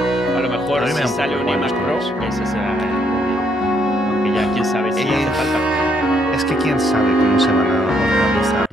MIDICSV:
0, 0, Header, 1, 5, 480
1, 0, Start_track
1, 0, Tempo, 961538
1, 1092, Time_signature, 6, 3, 24, 8
1, 2535, Tempo, 933126
1, 4375, End_track
2, 0, Start_track
2, 0, Title_t, "Harp"
2, 0, Program_c, 0, 46
2, 0, Note_on_c, 0, 83, 43
2, 12, Note_on_c, 0, 71, 67
2, 132, Note_on_c, 0, 75, 43
2, 257, Note_on_c, 0, 78, 45
2, 369, Note_off_c, 0, 71, 0
2, 375, Note_on_c, 0, 71, 67
2, 489, Note_off_c, 0, 83, 0
2, 495, Note_on_c, 0, 83, 48
2, 610, Note_off_c, 0, 83, 0
2, 616, Note_on_c, 0, 83, 47
2, 730, Note_off_c, 0, 71, 0
2, 736, Note_on_c, 0, 71, 68
2, 850, Note_off_c, 0, 83, 0
2, 856, Note_on_c, 0, 83, 49
2, 976, Note_off_c, 0, 75, 0
2, 982, Note_on_c, 0, 75, 48
2, 1099, Note_on_c, 0, 66, 63
2, 1112, Note_off_c, 0, 71, 0
2, 1112, Note_off_c, 0, 83, 0
2, 1116, Note_off_c, 0, 75, 0
2, 1220, Note_on_c, 0, 80, 52
2, 1327, Note_off_c, 0, 80, 0
2, 1333, Note_on_c, 0, 80, 47
2, 1448, Note_off_c, 0, 66, 0
2, 1454, Note_on_c, 0, 66, 77
2, 1679, Note_off_c, 0, 78, 0
2, 1685, Note_on_c, 0, 78, 49
2, 1798, Note_off_c, 0, 66, 0
2, 1804, Note_on_c, 0, 66, 71
2, 1919, Note_off_c, 0, 80, 0
2, 1925, Note_on_c, 0, 80, 53
2, 2040, Note_off_c, 0, 80, 0
2, 2046, Note_on_c, 0, 80, 48
2, 2162, Note_off_c, 0, 66, 0
2, 2168, Note_on_c, 0, 66, 70
2, 2288, Note_off_c, 0, 80, 0
2, 2294, Note_on_c, 0, 80, 51
2, 2538, Note_on_c, 0, 63, 73
2, 2556, Note_off_c, 0, 80, 0
2, 2896, Note_off_c, 0, 63, 0
2, 2902, Note_on_c, 0, 63, 88
2, 3015, Note_off_c, 0, 66, 0
2, 3021, Note_on_c, 0, 66, 51
2, 3142, Note_on_c, 0, 70, 59
2, 3257, Note_off_c, 0, 63, 0
2, 3263, Note_on_c, 0, 63, 84
2, 3617, Note_off_c, 0, 63, 0
2, 3623, Note_on_c, 0, 63, 85
2, 3665, Note_off_c, 0, 78, 0
2, 3858, Note_off_c, 0, 66, 0
2, 3864, Note_on_c, 0, 66, 59
2, 3982, Note_on_c, 0, 61, 89
2, 3997, Note_off_c, 0, 70, 0
2, 3998, Note_off_c, 0, 63, 0
2, 3999, Note_off_c, 0, 66, 0
2, 4103, Note_on_c, 0, 72, 68
2, 4212, Note_off_c, 0, 72, 0
2, 4218, Note_on_c, 0, 72, 67
2, 4328, Note_off_c, 0, 61, 0
2, 4334, Note_on_c, 0, 61, 97
2, 4375, Note_off_c, 0, 61, 0
2, 4375, Note_off_c, 0, 72, 0
2, 4375, End_track
3, 0, Start_track
3, 0, Title_t, "Viola"
3, 0, Program_c, 1, 41
3, 0, Note_on_c, 1, 71, 70
3, 377, Note_on_c, 1, 68, 62
3, 385, Note_off_c, 1, 71, 0
3, 1095, Note_on_c, 1, 66, 60
3, 1103, Note_off_c, 1, 68, 0
3, 2536, Note_off_c, 1, 66, 0
3, 2540, Note_on_c, 1, 66, 73
3, 3259, Note_on_c, 1, 68, 75
3, 3267, Note_off_c, 1, 66, 0
3, 3976, Note_off_c, 1, 68, 0
3, 3980, Note_on_c, 1, 70, 91
3, 4218, Note_on_c, 1, 68, 76
3, 4226, Note_off_c, 1, 70, 0
3, 4375, Note_off_c, 1, 68, 0
3, 4375, End_track
4, 0, Start_track
4, 0, Title_t, "Grand piano"
4, 0, Program_c, 2, 0
4, 0, Control_c, 2, 64, 127
4, 0, Note_on_c, 2, 35, 51
4, 0, Note_on_c, 2, 73, 42
4, 0, Note_on_c, 2, 75, 45
4, 6, Note_on_c, 2, 66, 43
4, 83, Note_off_c, 2, 73, 0
4, 126, Note_off_c, 2, 75, 0
4, 126, Note_on_c, 2, 75, 50
4, 200, Note_off_c, 2, 66, 0
4, 250, Note_on_c, 2, 73, 45
4, 320, Note_off_c, 2, 75, 0
4, 366, Note_on_c, 2, 66, 39
4, 442, Note_off_c, 2, 73, 0
4, 487, Note_on_c, 2, 65, 34
4, 561, Note_off_c, 2, 66, 0
4, 610, Note_off_c, 2, 65, 0
4, 618, Note_on_c, 2, 66, 45
4, 732, Note_on_c, 2, 65, 40
4, 808, Note_off_c, 2, 66, 0
4, 853, Note_off_c, 2, 65, 0
4, 855, Note_on_c, 2, 66, 47
4, 969, Note_on_c, 2, 73, 48
4, 1045, Note_off_c, 2, 66, 0
4, 1069, Note_off_c, 2, 35, 0
4, 1089, Note_on_c, 2, 37, 54
4, 1090, Note_off_c, 2, 73, 0
4, 1101, Control_c, 2, 64, 0
4, 1178, Control_c, 2, 64, 127
4, 1208, Note_on_c, 2, 73, 48
4, 1331, Note_on_c, 2, 66, 43
4, 1399, Note_off_c, 2, 73, 0
4, 1450, Note_on_c, 2, 61, 48
4, 1519, Note_off_c, 2, 66, 0
4, 1570, Note_on_c, 2, 73, 47
4, 1637, Note_off_c, 2, 61, 0
4, 1686, Note_on_c, 2, 66, 49
4, 1757, Note_off_c, 2, 73, 0
4, 1803, Note_on_c, 2, 61, 43
4, 1875, Note_off_c, 2, 66, 0
4, 1931, Note_on_c, 2, 60, 36
4, 1995, Note_off_c, 2, 61, 0
4, 2048, Note_off_c, 2, 60, 0
4, 2048, Note_on_c, 2, 66, 45
4, 2172, Note_on_c, 2, 65, 43
4, 2243, Note_off_c, 2, 66, 0
4, 2293, Note_off_c, 2, 65, 0
4, 2295, Note_on_c, 2, 66, 53
4, 2416, Note_on_c, 2, 73, 55
4, 2488, Note_off_c, 2, 66, 0
4, 2513, Note_off_c, 2, 37, 0
4, 2536, Note_off_c, 2, 73, 0
4, 2542, Note_on_c, 2, 39, 59
4, 2544, Control_c, 2, 64, 0
4, 2617, Control_c, 2, 64, 127
4, 2663, Note_on_c, 2, 70, 51
4, 2781, Note_on_c, 2, 73, 45
4, 2854, Note_off_c, 2, 70, 0
4, 2901, Note_on_c, 2, 66, 52
4, 2973, Note_off_c, 2, 73, 0
4, 3022, Note_on_c, 2, 70, 61
4, 3093, Note_off_c, 2, 66, 0
4, 3140, Note_on_c, 2, 73, 53
4, 3213, Note_off_c, 2, 70, 0
4, 3263, Note_on_c, 2, 66, 53
4, 3331, Note_off_c, 2, 73, 0
4, 3381, Note_on_c, 2, 65, 46
4, 3453, Note_off_c, 2, 66, 0
4, 3497, Note_on_c, 2, 66, 59
4, 3500, Note_off_c, 2, 65, 0
4, 3622, Note_on_c, 2, 65, 52
4, 3689, Note_off_c, 2, 66, 0
4, 3740, Note_off_c, 2, 65, 0
4, 3744, Note_on_c, 2, 66, 62
4, 3861, Note_on_c, 2, 73, 65
4, 3932, Note_off_c, 2, 66, 0
4, 3960, Note_off_c, 2, 39, 0
4, 3979, Note_off_c, 2, 73, 0
4, 3980, Note_on_c, 2, 37, 69
4, 3985, Control_c, 2, 64, 0
4, 4058, Control_c, 2, 64, 127
4, 4100, Note_on_c, 2, 72, 62
4, 4226, Note_on_c, 2, 73, 61
4, 4288, Note_off_c, 2, 72, 0
4, 4343, Note_on_c, 2, 65, 60
4, 4375, Note_off_c, 2, 37, 0
4, 4375, Note_off_c, 2, 65, 0
4, 4375, Note_off_c, 2, 73, 0
4, 4375, End_track
5, 0, Start_track
5, 0, Title_t, "Cello"
5, 0, Program_c, 3, 42
5, 0, Note_on_c, 3, 63, 82
5, 133, Note_on_c, 3, 61, 66
5, 141, Note_off_c, 3, 63, 0
5, 365, Note_off_c, 3, 61, 0
5, 368, Note_on_c, 3, 59, 81
5, 1076, Note_off_c, 3, 59, 0
5, 1091, Note_on_c, 3, 58, 95
5, 1796, Note_on_c, 3, 56, 80
5, 1804, Note_off_c, 3, 58, 0
5, 2527, Note_off_c, 3, 56, 0
5, 2530, Note_on_c, 3, 63, 100
5, 3024, Note_on_c, 3, 61, 91
5, 3032, Note_off_c, 3, 63, 0
5, 3268, Note_on_c, 3, 60, 98
5, 3276, Note_off_c, 3, 61, 0
5, 3978, Note_off_c, 3, 60, 0
5, 3981, Note_on_c, 3, 58, 107
5, 4375, Note_off_c, 3, 58, 0
5, 4375, End_track
0, 0, End_of_file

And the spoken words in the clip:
A lo mejor A me si un sale un iMac Pro, ese será el, el negro. Aunque ya quién sabe si Eh, hace falta. Es que quién sabe cómo se van a organizar